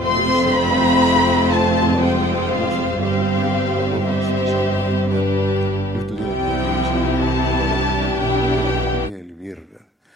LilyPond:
<<
  \new Staff \with { instrumentName = "Violin section" } { \time 3/4 \key c \major \tempo 4 = 59 c'''8 b''4 a''8 g''8 f''8 | f''4 e''4 r4 | g''4 a''4 g''4 | }
  \new Staff \with { instrumentName = "Violin section" } { \time 3/4 \key c \major << { c''2 c''4 | c''4 c''4 b'4 | g'2. | } \\ { f'2 f'4 | g'4 g'4 g'4 | e'2 e'8 b8 | } >> }
  \new Staff \with { instrumentName = "Viola section" } { \time 3/4 \key c \major << { c'2 c'4 | c'4 c'4 d'4 | c'4 c'8 d'4. | } \\ { a2 aes4 | g4 g4 g4 | g8 f8 e4 e4 | } >> }
  \new Staff \with { instrumentName = "Cello section" } { \clef bass \time 3/4 \key c \major f,2. | g,2. | c2 b,4 | }
  \new Staff \with { instrumentName = "Double bass section" } { \clef bass \time 3/4 \key c \major f,,2. | g,,2. | c,2 b,,4 | }
>>